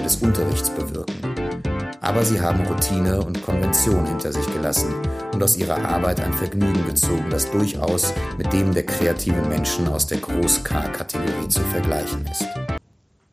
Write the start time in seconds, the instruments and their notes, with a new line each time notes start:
0.10 analog synth bass G1, closed hi-hat
0.23 analog synth bass G2, analog polysynth C4 D4 F4 A4, kick, closed hi-hat
0.38 closed hi-hat
0.52 kick, closed hi-hat
0.67 closed hi-hat
0.80 analog synth bass D2, closed hi-hat
0.95 closed hi-hat
1.08 snare, closed hi-hat
1.23 analog synth bass C2, analog polysynth C4 D4 F4 G4, closed hi-hat
1.36 analog synth bass G1, analog polysynth C4 D4 F4 A4, closed hi-hat
1.51 analog synth bass F1, closed hi-hat
1.65 analog synth bass G1, analog polysynth C4 D4 F4 A4, kick, closed hi-hat
1.80 closed hi-hat
1.93 closed hi-hat
2.08 analog synth bass G1, analog polysynth C4 D4 F4 A4, closed hi-hat
2.22 snare, closed hi-hat
2.37 analog synth bass G1, closed hi-hat
2.50 analog synth bass G2, analog polysynth C4 D4 F4 A4, kick, closed hi-hat
2.65 closed hi-hat
2.78 kick, closed hi-hat
2.93 closed hi-hat
3.06 analog synth bass D2, closed hi-hat
3.21 closed hi-hat
3.34 snare, closed hi-hat
3.49 analog synth bass C2, analog polysynth C4 D4 F4 C5, closed hi-hat
3.62 analog synth bass D2, analog polysynth C4 E4 G4 A4, kick, closed hi-hat
3.78 analog synth bass C2, closed hi-hat
3.91 analog synth bass D2, kick, closed hi-hat
4.06 closed hi-hat
4.19 closed hi-hat
4.34 analog synth bass D2, analog polysynth C4 E4 G4 A4, closed hi-hat
4.48 snare, closed hi-hat
4.63 analog synth bass D2, closed hi-hat
4.76 analog synth bass D3, analog polysynth C4 E4 G4 A4, kick, closed hi-hat
4.91 closed hi-hat
5.04 kick, closed hi-hat
5.20 closed hi-hat
5.33 analog synth bass A#2, closed hi-hat
5.47 closed hi-hat
5.61 snare, closed hi-hat
5.76 analog synth bass A2, analog polysynth C4 E4 G4 A4, closed hi-hat
5.89 analog synth bass B1, analog polysynth C4 E4 G4 A4, closed hi-hat
6.04 analog synth bass C2, closed hi-hat
6.17 analog synth bass D2, analog polysynth C4 E4 G4 A4, kick, closed hi-hat
6.33 closed hi-hat
6.46 closed hi-hat
6.61 analog synth bass D2, analog polysynth C4 E4 G4 A4, closed hi-hat
6.75 snare, closed hi-hat
6.89 analog synth bass D2, closed hi-hat
7.03 analog synth bass D3, analog polysynth C4 E4 G4 A4, kick, closed hi-hat
7.18 closed hi-hat
7.31 analog synth bass D3, kick, closed hi-hat
7.46 closed hi-hat
7.59 analog synth bass D3, closed hi-hat
7.74 analog synth bass D2, closed hi-hat
7.88 snare, closed hi-hat
8.03 analog synth bass F#1, analog polysynth C4 E4 G4 B4, closed hi-hat
8.16 analog synth bass E1, analog polysynth C4 E4 G4 A4, kick, open hi-hat
8.31 analog synth bass F#1, closed hi-hat
8.44 analog synth bass G1, analog polysynth C4 D4 F4 A4, kick, closed hi-hat
8.59 closed hi-hat
8.72 closed hi-hat
8.87 analog synth bass G1, analog polysynth C4 D4 F4 C5, closed hi-hat
9.01 snare, closed hi-hat
9.16 analog synth bass G1, closed hi-hat
9.29 analog synth bass G2, analog polysynth C4 D4 F4 A4, kick, closed hi-hat
9.44 closed hi-hat
9.57 kick, closed hi-hat
9.73 closed hi-hat
9.86 analog synth bass D2, closed hi-hat
10.01 closed hi-hat
10.14 snare, closed hi-hat
10.29 analog synth bass C2, analog polysynth C4 D4 F4 A4, closed hi-hat
10.42 analog synth bass G1, analog polysynth C4 D4 F4 A4, closed hi-hat
10.57 analog synth bass F1, closed hi-hat
10.70 analog synth bass G1, analog polysynth C4 D4 F4 G4, kick, closed hi-hat
10.85 closed hi-hat
10.99 closed hi-hat
11.14 analog synth bass G1, analog polysynth C4 D4 F4 A4, closed hi-hat
11.27 snare, closed hi-hat
11.42 analog synth bass G1, closed hi-hat
11.55 analog synth bass G2, analog polysynth C4 D4 F4 G4, kick, closed hi-hat
11.70 closed hi-hat
11.84 kick, closed hi-hat
11.99 closed hi-hat
12.12 analog synth bass D2, closed hi-hat
12.27 analog polysynth G5, closed hi-hat
12.40 analog polysynth F5, snare, closed hi-hat
12.55 analog synth bass C2, analog polysynth D5, closed hi-hat
12.68 analog synth bass D2, analog polysynth C4 E4 G4 A4, kick, closed hi-hat